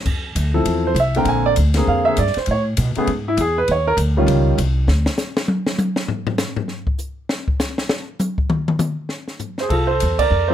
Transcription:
0.06 upright bass F2, kick, crash
0.35 upright bass D2, hi-hat pedal, ride
0.54 grand piano F3 C4 E4 A4
0.65 upright bass E2, ride
0.87 grand piano C5
0.95 upright bass C2, hi-hat pedal, ride
1.00 grand piano E5
1.15 grand piano D3 A#3 C4 A#4 G5, ride
1.25 upright bass A#1, grand piano G#5, ride
1.46 grand piano D5
1.56 upright bass D2, hi-hat pedal, ride
1.74 grand piano D3 A#3 C4 G#4, snare, ride
1.87 upright bass F2, grand piano F5
2.05 grand piano D3 A#3 C4 G#4 E5
2.17 upright bass G2, grand piano D5, hi-hat pedal, ride
2.27 snare
2.34 grand piano C5, muted upright bass stroke, snare, ride
2.46 upright bass A2, ride
2.51 grand piano C#5
2.77 upright bass B2, hi-hat pedal, ride
2.95 grand piano C#3 A3 B3 G#4, muted upright bass stroke, ride
3.07 upright bass G#2, ride
3.28 grand piano E4
3.37 upright bass E2, grand piano G#4, hi-hat pedal, ride
3.58 grand piano B4
3.68 upright bass D#2, grand piano C#5, ride
3.87 grand piano A#4
3.97 upright bass D2, hi-hat pedal, ride
4.17 grand piano D#3 G3 C#4 F4
4.26 upright bass C#2, ride
4.58 upright bass C2, hi-hat pedal, ride
4.87 upright bass D2, snare
5.06 snare
5.18 snare, hi-hat pedal
5.37 snare
5.48 high tom
5.67 snare
5.78 hi-hat pedal, high tom
5.96 snare
6.08 floor tom
6.27 floor tom
6.38 snare, hi-hat pedal
6.56 floor tom
6.68 snare
6.87 kick
6.98 hi-hat pedal
7.29 snare
7.48 kick
7.59 snare, hi-hat pedal
7.78 snare
7.89 snare
8.19 hi-hat pedal, high tom
8.38 kick
8.50 mid tom
8.68 mid tom
8.79 hi-hat pedal, mid tom
9.09 snare
9.28 snare
9.39 floor tom, hi-hat pedal
9.58 grand piano C5, snare
9.62 grand piano G#4
9.69 upright bass C2, grand piano F4 A4, kick, crash
9.87 grand piano A4 C5
10.00 upright bass E2, hi-hat pedal, ride
10.19 grand piano A#4 D5, kick, crash
10.31 upright bass F2
10.48 grand piano F3 C4 E4 A4 C5

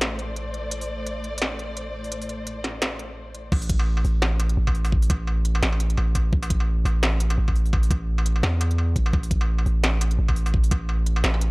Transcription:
Already playing: 808-style bass A1, string section A2 A3 C5 D5
0.01 snare, closed hi-hat
0.19 closed hi-hat
0.36 closed hi-hat
0.54 closed hi-hat
0.71 closed hi-hat
0.81 open hi-hat
1.06 closed hi-hat
1.24 closed hi-hat
1.38 snare, closed hi-hat
1.59 closed hi-hat
1.77 closed hi-hat
2.04 open hi-hat
2.12 closed hi-hat
2.22 open hi-hat
2.29 closed hi-hat
2.47 closed hi-hat
2.64 snare, closed hi-hat
2.82 snare, closed hi-hat
2.99 closed hi-hat
3.35 closed hi-hat
3.52 808-style bass A1, kick, crash, struck metal
3.62 open hi-hat
3.69 kick, closed hi-hat
3.79 struck metal
3.97 struck metal
4.05 808-style bass A1, open hi-hat
4.22 snare, struck metal
4.40 closed hi-hat, struck metal
4.49 closed hi-hat
4.57 808-style bass A1
4.67 kick, struck metal
4.75 open hi-hat
4.85 open hi-hat, struck metal
4.92 kick
5.02 open hi-hat
5.10 808-style bass A1, kick, closed hi-hat, struck metal
5.27 struck metal
5.45 closed hi-hat
5.55 struck metal
5.62 808-style bass A1, snare
5.72 struck metal
5.80 closed hi-hat
5.90 closed hi-hat
5.97 808-style bass A1, struck metal
6.15 kick, closed hi-hat, struck metal
6.33 808-style bass A1, kick
6.43 open hi-hat, struck metal
6.50 kick, closed hi-hat
6.60 struck metal
6.85 808-style bass A1, open hi-hat, struck metal
7.03 snare, struck metal
7.20 closed hi-hat
7.30 closed hi-hat, struck metal
7.38 808-style bass A1
7.48 kick, struck metal
7.56 open hi-hat
7.66 open hi-hat
7.73 kick, struck metal
7.83 open hi-hat
7.90 808-style bass A1, kick, closed hi-hat, struck metal
8.18 struck metal
8.26 closed hi-hat
8.36 struck metal
8.43 808-style bass E2, snare
8.61 closed hi-hat, struck metal
8.71 closed hi-hat
8.78 struck metal
8.96 808-style bass A1, kick, closed hi-hat
9.06 struck metal
9.13 808-style bass A1, kick, struck metal
9.23 open hi-hat
9.31 kick, closed hi-hat
9.41 struck metal
9.58 struck metal
9.66 808-style bass A1, open hi-hat
9.84 snare, struck metal
10.01 closed hi-hat, struck metal
10.11 closed hi-hat
10.19 808-style bass A1
10.28 kick, struck metal
10.36 open hi-hat
10.46 open hi-hat, struck metal
10.54 kick
10.64 open hi-hat
10.71 808-style bass A1, kick, closed hi-hat, struck metal
10.89 struck metal
11.06 closed hi-hat
11.16 struck metal
11.24 808-style bass A1, snare
11.34 struck metal
11.41 closed hi-hat

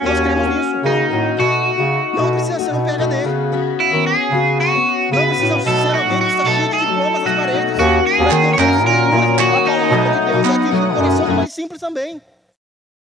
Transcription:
0.03 bass clarinet D#2, steel-string acoustic guitar D#3 A#3 C#4 F#4, clean electric guitar C#4
0.45 steel-string acoustic guitar A#3 C#4 F#4
0.83 bass clarinet C#3, steel-string acoustic guitar D#3 A#3 C#4 F#4, clean electric guitar D#4
1.10 bass clarinet A2, steel-string acoustic guitar D#3 A#3 C#4 F#4
1.37 steel-string acoustic guitar B2 A3 D#4 F#4, bass clarinet B2, clean electric guitar F#4
1.78 bass clarinet C#3, steel-string acoustic guitar A3 D#4 F#4
2.16 steel-string acoustic guitar B2 A3 D#4 F#4, bass clarinet B2
2.58 steel-string acoustic guitar A3 D#4 F#4
2.71 bass clarinet B2
2.97 bass clarinet B2, steel-string acoustic guitar B2 A3 D#4 F#4
3.24 bass clarinet C#3, steel-string acoustic guitar C#3 B3 C#4 F#4
3.52 steel-string acoustic guitar C#3 B3 C#4 F#4
3.80 clean electric guitar E4
3.92 bass clarinet D#3, steel-string acoustic guitar B3 C#4
4.07 clean electric guitar G#4
4.31 bass clarinet C#3, steel-string acoustic guitar C#3 B3 C#4 F#4
4.60 clean electric guitar F#4
4.73 steel-string acoustic guitar B3 C#4 F#4
5.11 bass clarinet C#3, steel-string acoustic guitar C#3 B3 C#4 F#4, clean electric guitar B4
5.38 bass clarinet A2, steel-string acoustic guitar C#3 B3 C#4 F#4
5.64 bass clarinet B2, steel-string acoustic guitar B2 F#3 A3 D#4, clean electric guitar A4
5.94 clean electric guitar F#4
6.06 bass clarinet A2, steel-string acoustic guitar F#3 A3 D#4
6.21 clean electric guitar F#4
6.44 bass clarinet B2, steel-string acoustic guitar B2 F#3 A3 D#4, clean electric guitar A4
6.73 clean electric guitar A4
6.86 steel-string acoustic guitar F#3 A3 D#4
7.25 steel-string acoustic guitar B2 F#3 A3 D#4, clean electric guitar F#4
7.51 steel-string acoustic guitar B2 F#3 A3 D#4
7.78 bass clarinet D#2, steel-string acoustic guitar D#3 A#3 C#4 F#4, clean electric guitar F#4, ambient pad C#5 F#5 A#5 D#6
8.06 clean electric guitar G#4
8.19 bass clarinet D#2, steel-string acoustic guitar A#3 C#4 F#4
8.31 bass clarinet D#3, clap
8.53 clean electric guitar C#5
8.58 bass clarinet F#2, steel-string acoustic guitar D#3 A#3 C#4 F#4, clean electric guitar A#4, clap
8.85 bass clarinet A#2, clean electric guitar A#4
9.11 bass clarinet A#2, steel-string acoustic guitar D#3 A#3 C#4 F#4
9.26 steel-string acoustic guitar A#3 C#4 F#4
9.38 steel-string acoustic guitar D#3 A#3 C#4 F#4, clean electric guitar F#4, clap
9.66 clean electric guitar D#4
9.91 bass clarinet B2, steel-string acoustic guitar B2 F#3 A3 D#4, ambient pad B4 A5
10.33 bass clarinet B2, steel-string acoustic guitar F#3 A3 D#4
10.45 bass clarinet B3, clap
10.71 steel-string acoustic guitar B2 F#3 A3 D#4, bass clarinet F#3
10.98 bass clarinet F#2
11.25 bass clarinet F#2, steel-string acoustic guitar B2 F#3 A3 D#4
11.39 steel-string acoustic guitar F#3 A3 D#4

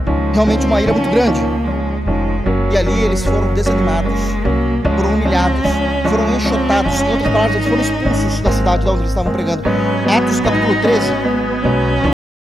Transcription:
0.07 upright bass C#2, grand piano D#3 F3 C#4, cello G#3
0.47 grand piano D#3 F3 C#4, cello C4
0.86 upright bass C#2, grand piano D#3 F3 C#4, cello C#4
1.25 grand piano D#3 F3 C#4, cello A#3
1.64 grand piano F3 C#4, cello G#3
2.05 upright bass F1, grand piano D#3 F3 C#4, cello G#3
2.44 upright bass F#1, cello F#3, grand piano F#3 A#3 C#4
2.86 grand piano F#3 A#3 C#4
3.25 upright bass F#1, grand piano F#3 A#3 C#4
3.65 cello F#3, grand piano F#3 A#3 C#4
4.04 cello G#3, grand piano A#3 C#4
4.44 upright bass C2, grand piano F#3 A#3 C#4, cello A#3
4.85 upright bass C#2, grand piano F3 G#3 C#4, cello G#3
5.25 grand piano F3 G#3 C#4, cello C4
5.64 upright bass C#2, grand piano F3 G#3 C#4, cello C#4
6.04 grand piano F3 G#3 C#4, cello G#3
6.44 grand piano F3 G#3 C#4, cello C4
6.84 upright bass F#1, grand piano F3 G#3 C#4, cello C#4
7.25 upright bass G#1, grand piano D#3 G#3 C#4, cello D#4
7.65 grand piano D#3 G#3 C#4
8.05 upright bass G#1, grand piano D#3 G#3 C#4
8.45 upright bass G#1, grand piano G#3 A#3 C4
8.85 grand piano A#3 C4
9.26 upright bass F#1, grand piano G#3 A#3 C4
9.65 upright bass G#1, grand piano F#3 G#3 B3, clean electric guitar F#3, cello C#4, tonewheel organ F#4 B4 D#5 G#5
10.05 grand piano F#3 G#3 B3, clean electric guitar F#3, cello B3
10.44 upright bass G#1, grand piano F#3 G#3 B3, cello D#4, clean electric guitar D#4
10.84 grand piano F#3 G#3 B3, clean electric guitar F#3, cello C#4
11.24 grand piano G#3 B3, cello B3, clean electric guitar B3
11.63 upright bass B1, grand piano F#3 G#3 B3, clean electric guitar F#3, cello C#4
12.04 upright bass C#2, grand piano D#3 F3 C#4, clean electric guitar F3, tonewheel organ F4 F5 G#5

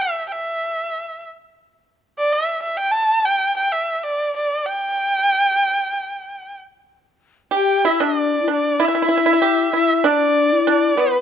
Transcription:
0.01 erhu E5
0.28 erhu E5 G5
2.18 erhu D5
2.32 erhu E5
2.62 erhu E5
2.77 erhu G5
2.91 erhu A5
3.25 erhu G5
3.57 erhu G5
3.72 erhu E5
3.95 erhu E5
4.04 erhu D5
4.36 erhu D5
4.66 erhu G5
7.51 pipa G4, xiao G4, erhu G5
7.85 pipa E4, xiao E4, erhu E5
8.00 pipa D4, xiao D4, erhu D5
8.42 xiao E4
8.48 pipa D4, xiao D4
8.53 erhu D5
8.80 pipa E4, xiao E4
8.85 pipa E4, erhu E5
8.95 pipa E4
9.02 pipa E4
9.09 pipa E4
9.17 pipa E4
9.26 pipa E4
9.33 pipa E4
9.42 pipa G4
9.73 xiao E4, pipa E4, erhu E5
9.96 erhu E5
10.04 pipa D4, xiao D4, erhu D5
10.53 xiao E4
10.67 pipa D4, erhu D5
10.97 pipa B3, xiao B4, erhu B4

